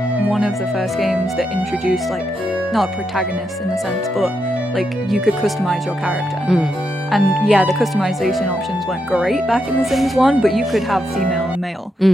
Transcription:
Already playing: B2 B3 F#4 A4 E5
0.00 E5
0.15 D#5
0.35 F#5
0.52 E5
0.57 E5
0.71 D#5
0.76 D#5
0.86 E2 B3 E4 G4 E5
0.91 E2 E5
1.26 F#5
1.63 G5
1.83 F#5
2.00 E5
2.19 D5
2.34 F#2 A#3 E4 F#4 C#5
2.38 C#5
2.75 F#5 G5
2.80 F#5
3.12 E5
3.30 D5
3.49 C#5
3.67 E5
3.82 B3 D4 F#4 D5
3.86 B2
4.03 E5
4.21 F#5
4.40 E5
4.56 D5
4.75 C#5
4.79 C#5
4.93 B4
5.11 D5
5.27 A3 D4 F#4 F#5
5.31 D3
5.47 G5
5.66 A5
5.85 G5
6.01 F#5
6.20 A5
6.38 G5
6.56 F#5
6.72 B3 F#4 G5
7.11 A5
7.48 B5
7.68 A5
7.85 G5
8.03 F#5
8.17 B3 E4 G4
8.21 E2 E5
8.28 D5
8.36 E5
8.57 A5
8.95 G5
9.12 F#5
9.30 E5
9.50 F#5
9.62 C#4 E4 G4
9.68 E5
9.87 F#5
10.06 G5
10.23 F#5
10.42 E5
10.61 D5
10.79 C#5
10.97 G5
11.07 C#4 F#4 A#4
11.15 E5
11.47 F#5

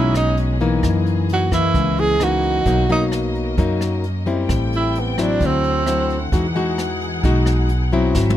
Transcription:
Already playing: B1 B2 G#3 C#4 D#4 E4 F#4 G#4 D#5
0.15 D#4, cross-stick, closed hi-hat
0.37 closed hi-hat
0.60 E3 A#3 D#4, closed hi-hat
0.82 F#2 A#3 D#5, kick, cross-stick, closed hi-hat
1.06 closed hi-hat
1.29 closed hi-hat
1.33 F#4
1.52 E3 A#3 E4, kick, cross-stick, closed hi-hat
1.74 C#2 C#3, kick, closed hi-hat
1.97 G#4, closed hi-hat
2.20 E3 A#3 D#4 F#4, cross-stick, closed hi-hat
2.43 closed hi-hat
2.66 B1 B2 F#3 A#3 D#4 A#4, kick, closed hi-hat
2.89 F#3 A#3 D#4, closed hi-hat
3.12 cross-stick, closed hi-hat
3.35 closed hi-hat
3.58 F#2 F#3 A#3 D#4, kick, closed hi-hat
3.81 cross-stick, closed hi-hat
4.04 closed hi-hat
4.26 G3 C4 E4, closed hi-hat
4.49 A1 A2 C4 A4 G5, kick, cross-stick, closed hi-hat
4.72 E4, closed hi-hat
4.95 closed hi-hat
5.00 B3
5.18 F#3 C4 D4 E4, cross-stick, closed hi-hat
5.41 D2 D3 E4 C5 F#5, kick, closed hi-hat
5.46 C4
5.64 closed hi-hat
5.87 F#3 C4 E4, cross-stick, closed hi-hat
6.10 closed hi-hat
6.32 E2 E3 G#3 D#4 F#4 G#4, kick, closed hi-hat
6.56 G#3 D#4 F#4, closed hi-hat
6.78 cross-stick, closed hi-hat
7.01 closed hi-hat
7.23 B1 B2 G#3 D#4 F#4, kick, closed hi-hat
7.46 cross-stick, closed hi-hat
7.69 closed hi-hat
7.92 F#3 C4 E4, closed hi-hat
8.15 G#1 G#2 C4 F#4 E5, kick, snare
8.30 high tom

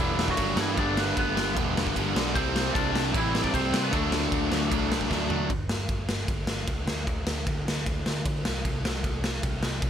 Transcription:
Already playing: G2 D3 G3 D4
0.00 E1 D3 E3 G3 B3 D4 E4
0.19 snare
0.28 F#3 F#4, kick
0.37 G1 G2 D3 G3, kick, ride
0.57 G2 D3 E3 G3 E4, snare
0.76 G1 G2 D3 G3 D4 D5, kick, ride
0.80 B3 D4
0.97 B3 B4, snare
1.16 G1 B3 B4, kick, ride
1.35 G1 G2 D3 G3, snare
1.55 E1 G2 D3 G3 B3 D4, kick, ride
1.77 snare
1.87 kick
1.95 G1 G2 D3 G3, kick, ride
2.14 B1 G2 D3 G3, snare
2.34 C2 C3 G3 C4 E4 C5, kick, ride
2.56 snare
2.74 C2 D4 D5, kick, ride
2.94 C2 C3 G3 C4, snare
3.13 A1 C3 E3 G3 C4 E4, kick, ride
3.18 E4
3.35 snare
3.43 D4 D5, kick
3.52 C2 C3 G3 C4 C5, kick, ride
3.72 C3 G3 C4, snare
3.82 B3 B4
3.91 D2 D3 F#3 A3 D4 A4, kick, ride
4.12 snare
4.32 D2, kick, ride
4.51 D2 D3 A3 D4, snare
4.70 C2 D3 F#3 A3 D4, kick, ride
4.92 snare
5.01 kick
5.09 D2 D3 A3 D4, kick, snare
5.29 D3 A3 D4, floor tom
5.50 G1, kick, ride
5.69 G1, snare
5.88 G1, kick, ride
6.09 snare
6.28 G1, kick, ride
6.47 G1, snare
6.67 C#2, kick, ride
6.87 D2, snare
7.07 D2, kick, ride
7.27 D2, snare
7.47 D2, kick, ride
7.65 D2, snare
7.86 D2, kick, ride
8.06 D2, snare
8.26 D2, kick, ride
8.45 C2, snare
8.65 C2, kick, ride
8.85 C2, snare
9.04 C2, kick, ride
9.24 snare
9.43 C2, kick, ride
9.63 C2, snare
9.82 C2, kick, ride

